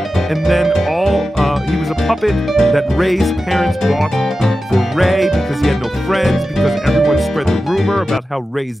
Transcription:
0.05 D#5
0.13 F2 D3 F3 B3 D4 G4
0.35 D5
0.44 D2 D3 F3 B3 D4 G4
0.64 C5
0.75 F2 D3 F3 B3 D4 G4 D5
1.05 D#2 D#3 G3 A#3 D4 G4
1.36 C2 D#3 G3 A#3 D4 G4
1.54 C2 G5
1.66 D2 D#3 G3 A#3 D4 G4
1.87 F5
1.96 D#2 D#3 G3 A#3 D4 G4
2.17 D#5
2.27 C2 C3 G3 A#3 D#4 G4
2.48 D5
2.57 A#1 C3 G3 A#3 D#4 G4 D#5
2.88 D2 C3 G3 A#3 D#4 G4
3.19 D#2 C3 G3 A#3 D#4 G4 G#5
3.36 D#2 F#5
3.48 F2 F3 G3 C4 G4 A4 G5
3.67 F2 C5
3.79 G2 F3 G3 C4 G4 A4
3.83 F5
3.97 G2 A5
4.09 C3 F3 G3 C4 G4 A4 G5
4.30 F5
4.40 A2 F3 G3 C4 G4 A4 A5
4.62 G5
4.70 G2 D3 G3 B3 D4 G4 F5
4.92 D#5
5.00 F2 D3 G3 B3 D4 G4 D5
5.22 C5
5.31 D#2 D3 G3 B3 D4 G4 B4
5.53 D4
5.61 D2 D3 G3 B3 D4 G4
5.83 B4
5.92 C2 C3 G3 A#3 D#4 G4 A#4
6.14 C5
6.23 F1 C3 G3 A#3 D#4 G4 C#5
6.44 D5
6.54 G1 C3 G3 A#3 D#4 G4 D#5
6.67 F5
6.77 D#5
6.84 C2 C3 G3 A#3 D#4 G4 D5
7.04 A#3 D#4 G4 C5
7.14 D#2 D#3 G3 A#3 D4 G4
7.18 A#4
7.36 G4
7.45 F2 D#3 G3 A#3 D4 G4
7.66 G#5
7.75 G2 D#3 G3 A#3 D4 G4 G5
7.94 G2 A#4
8.06 A2 D#3 G3 A#3 D4 G4 D5

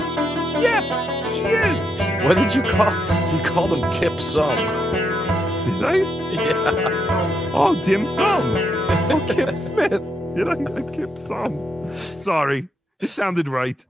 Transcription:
Already playing: E2 B2
0.00 E4
0.08 tabla te
0.17 D4, tabla na
0.36 E4
0.54 D4, tabla na
0.72 C#4
0.90 B3, tabla na
1.08 C#4
1.21 A3 B3
1.26 tabla te
1.36 tabla te
1.44 G3, tabla ke
1.54 tabla te
1.61 E3, tabla na, tabla ge
1.80 E4
1.99 G3, tabla tin, tabla ge
2.19 F#3
2.36 G3, tabla na, tabla ge
2.55 tabla te
2.64 A3
2.73 F#3, tabla tin, tabla ge
2.90 E4
3.08 E2 B2 E3, tabla na, tabla ge
3.27 E4
3.46 E4, tabla te
3.56 tabla te
3.65 E4, tabla ke
3.74 tabla te
3.83 E4, tabla na, tabla ge
4.01 E4
4.19 E4, tabla te
4.29 tabla te
4.38 E4, tabla ke
4.47 B3, tabla te
4.56 A3, tabla na
4.73 E4
4.93 F#3, tabla ke
5.10 E4
5.24 F#3
5.29 E3, tabla na, tabla ge
5.47 E4
5.65 E4
5.83 E4
6.00 E4
6.19 E4
6.37 A3, tabla na
6.55 E4
6.73 tabla ke
6.77 F#3
6.91 E4
7.09 E3, tabla na, tabla ge
7.28 E4
7.46 E4
7.64 E4
7.83 E4
8.00 E4
8.18 A3, tabla na
8.37 E4
8.53 F#3, tabla ke
8.73 E4
8.89 E2 B2 E3, tabla na, tabla ge

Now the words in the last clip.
Yes, she is. What did you call? You called him Kip Sum. Did I? Yeah. Oh, dim sum. Oh, Kip Smith. Did I? I Kip some. Sorry. It sounded right.